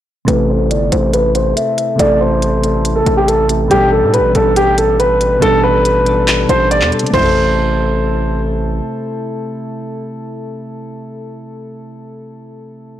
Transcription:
0.25 A1 C3 A3 E4 B4, closed hi-hat
0.30 A4
0.49 C5
0.57 C3 A3 E4
0.63 A4
0.71 G1 D5, closed hi-hat
0.90 A1 C3 A3 E4 C5, closed hi-hat
0.96 A4
1.00 C3 A3 E4
1.05 A4
1.14 B4, closed hi-hat
1.35 C5, closed hi-hat
1.56 E5, closed hi-hat
1.78 closed hi-hat
1.96 A1 C3 A3 E4 D5, closed hi-hat
2.01 A4
2.21 C5
2.29 C3 A3 E4
2.34 A4
2.42 closed hi-hat
2.60 C3 A3 E4, closed hi-hat
2.65 A4
2.85 closed hi-hat
2.96 A4
3.03 A1 C3 A3 E4, closed hi-hat
3.09 A4
3.17 G4
3.28 A4, closed hi-hat
3.48 C3 A3 E4, closed hi-hat
3.53 A4
3.68 A1 B2 G3 D4 G4, closed hi-hat
3.73 A4
3.92 A4
4.00 A2 B2 G3 D4
4.05 A4
4.14 B4, closed hi-hat
4.19 A1
4.33 A1 B2 G3 D4 A4, closed hi-hat
4.39 A4
4.43 B2 G3 D4
4.49 A4
4.56 G4, closed hi-hat
4.78 A4, closed hi-hat
4.99 B4, closed hi-hat
5.21 closed hi-hat
5.39 A1 B2 G3 D4 A4, closed hi-hat
5.45 A4
5.63 B4
5.73 B2 G3 D4
5.78 A4
5.85 closed hi-hat
6.04 B2 G3 D4, closed hi-hat
6.09 A4
6.28 clap, closed hi-hat
6.46 A1 B2 G3 D4 C5, closed hi-hat
6.51 A4
6.71 D5, closed hi-hat
6.81 E2, clap
6.89 B2 G3 D4, closed hi-hat
6.95 A4
6.99 C3, closed hi-hat
7.06 A3, closed hi-hat
7.14 A1 E4 C5, kick, floor tom, crash
7.24 A4

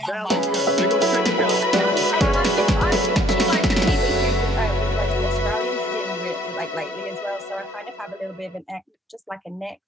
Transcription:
0.30 C#2 C#4 F#4 G#4 B4 C#5 E5 B5, snare, closed hi-hat
0.43 closed hi-hat
0.54 open hi-hat
0.63 G#1 C#4 G#4 B4 C#5 E5
0.78 snare, closed hi-hat
0.91 closed hi-hat
1.02 F#1 F#3 E4 F#4 A4 C#5 E5, open hi-hat
1.15 closed hi-hat
1.26 snare, closed hi-hat
1.38 F#1 F#3 F#4 A4 C#5 E5
1.49 open hi-hat
1.62 closed hi-hat
1.73 G#1 G#3 F#4 G#4 B4 D5, snare, closed hi-hat
1.97 open hi-hat
2.10 closed hi-hat
2.21 G#3 C#4 F#4 G#4 B4 D5, kick, snare, closed hi-hat
2.34 C#4, closed hi-hat
2.45 snare, open hi-hat
2.57 D1 G#3 F#4 G#4 B4 D5
2.68 kick, snare, closed hi-hat
2.81 kick, closed hi-hat
2.92 F#3 F#4 A4 C#5 E5, snare, open hi-hat
3.05 closed hi-hat
3.16 kick, snare, closed hi-hat
3.29 F#3 F#4 A4 C#5 E5, snare
3.40 snare, open hi-hat
3.53 snare, closed hi-hat
3.64 F#3 F#4 A4 C#5 E5, kick, snare, closed hi-hat
3.70 snare
3.76 snare
3.82 snare
3.87 F#4 A4 C#5 E5, kick, crash
3.95 B4
4.26 E5

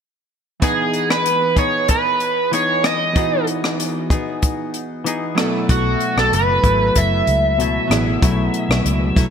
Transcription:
0.60 E3 B3 D#4 G#4, kick, closed hi-hat
0.64 G#4
0.94 closed hi-hat
1.10 B4, cross-stick
1.26 closed hi-hat
1.56 B3 D#4 G#4 C#5, kick, closed hi-hat
1.88 B4, kick, closed hi-hat
2.20 closed hi-hat
2.52 E3 B3 D#4 G#4 C#5, closed hi-hat
2.84 D#5, cross-stick, closed hi-hat
3.13 E3 B3 D#4, kick, closed hi-hat
3.18 F#4 G#4
3.47 closed hi-hat
3.64 cross-stick
3.80 closed hi-hat
4.10 B3 D#4 G#4, kick, closed hi-hat
4.42 kick, closed hi-hat
4.74 closed hi-hat
5.04 E3 B3 D#4 G#4, closed hi-hat
5.35 F#3 A3 B3 E4, cross-stick, closed hi-hat
5.39 B2 F#3 A4
5.69 B1 F#4, kick, closed hi-hat
6.00 closed hi-hat
6.17 B1 A4, cross-stick
6.32 F#1 B4, closed hi-hat
6.63 G#1 F#3 A3 E4, kick, closed hi-hat
6.95 F#1 E5, kick, closed hi-hat
7.27 C#2, closed hi-hat
7.58 B2 F#3 A3 E4, closed hi-hat
7.87 A1 F#3 B3 E4, cross-stick, closed hi-hat
7.92 G#4
8.22 B1 B2 F#3 A3 E4, kick, closed hi-hat
8.54 closed hi-hat
8.69 B1, cross-stick
8.85 C#2, closed hi-hat
9.16 B1 F#3 A3 E4, kick, closed hi-hat

